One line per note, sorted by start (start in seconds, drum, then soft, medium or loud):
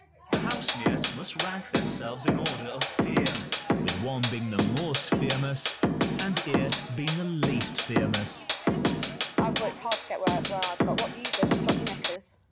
0.33 kick loud
0.33 closed hi-hat medium
0.51 closed hi-hat soft
0.68 closed hi-hat medium
0.86 kick medium
1.04 closed hi-hat medium
1.39 closed hi-hat medium
1.75 kick loud
1.75 closed hi-hat medium
2.28 kick medium
2.46 closed hi-hat medium
2.81 closed hi-hat medium
2.99 kick loud
3.17 kick loud
3.26 closed hi-hat medium
3.35 closed hi-hat soft
3.52 closed hi-hat medium
3.70 kick loud
3.88 closed hi-hat medium
4.23 closed hi-hat medium
4.59 kick loud
4.59 closed hi-hat medium
4.77 closed hi-hat soft
4.95 closed hi-hat medium
5.12 kick medium
5.30 closed hi-hat medium
5.66 closed hi-hat medium
5.83 kick loud
6.01 kick loud
6.01 closed hi-hat medium
6.19 closed hi-hat soft
6.37 closed hi-hat medium
6.54 kick medium
6.72 closed hi-hat medium
7.08 closed hi-hat medium
7.43 kick loud
7.43 closed hi-hat medium
7.61 closed hi-hat soft
7.78 closed hi-hat medium
7.96 kick medium
8.14 closed hi-hat medium
8.50 closed hi-hat medium
8.67 kick medium
8.85 kick loud
8.85 closed hi-hat medium
9.03 closed hi-hat soft
9.21 closed hi-hat medium
9.38 kick medium
9.56 closed hi-hat medium
9.92 closed hi-hat medium
10.27 kick loud
10.27 closed hi-hat medium
10.45 closed hi-hat soft
10.63 closed hi-hat medium
10.80 kick medium
10.98 closed hi-hat medium
11.25 closed hi-hat soft
11.33 closed hi-hat medium
11.43 kick medium
11.51 kick medium
11.51 closed hi-hat soft
11.69 kick loud
11.69 closed hi-hat medium
11.87 closed hi-hat soft
12.04 closed hi-hat medium